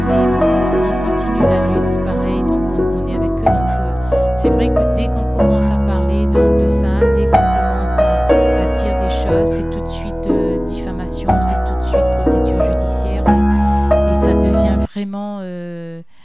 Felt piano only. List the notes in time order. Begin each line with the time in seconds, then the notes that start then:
Already playing: F#2 F#4 F#5
0.06 B3 E5
0.39 E4 D#5
0.73 F#4
1.06 E4
1.40 F#2 C#5
1.75 F#4
2.10 B3
2.44 E4
2.78 F#4
3.14 E4
3.46 B1 F#5
4.12 C#5
4.44 B3 D#4 A#4
4.76 D#5
5.39 C#2 C#5
6.34 B3 E4 G#4 B4
7.01 A#4
7.33 B1 F#5
7.98 D#5
8.29 B3 D#4 A#4 C#5
9.29 E2 B4
10.29 B3 D#4 G#4
11.28 B1 F#5
11.93 C#5
12.26 B3 D#4 A#4
12.60 D#5
13.26 C#2 G#5
13.91 D#5
14.21 B3 E4 G#4
14.54 E5